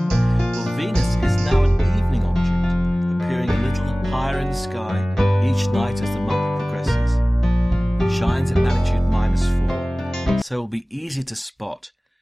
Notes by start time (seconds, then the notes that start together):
Already playing: F3 F4
0.10 A#1 A#2, tambourine
0.39 F4, tambourine
0.53 tambourine
0.66 D4
0.94 A1 F3, tambourine
1.23 G1 F4
1.38 tambourine
1.51 F1 G4
1.66 tambourine
1.79 F1 F2 A4
2.36 F3
2.64 F4
3.20 F2
3.47 F#1 F#2 F#3 D4 F#4 A4
4.04 F#3
4.33 F#4
4.89 F#2
5.17 G1 G2 G3 B3 D4 B4
5.74 G3
6.03 D4
6.29 D3 B4
6.59 D4
6.86 A#1 A#2 A#4
7.43 F3
7.70 A1 F4
7.99 G1 F3 G4
8.27 F1 F4
8.55 F1 F2 G4
8.69 A4
9.12 F3
9.41 F4
9.68 C3 C5
9.98 D4
10.13 F4
10.26 C2 C3 G3 D#4 G4 C5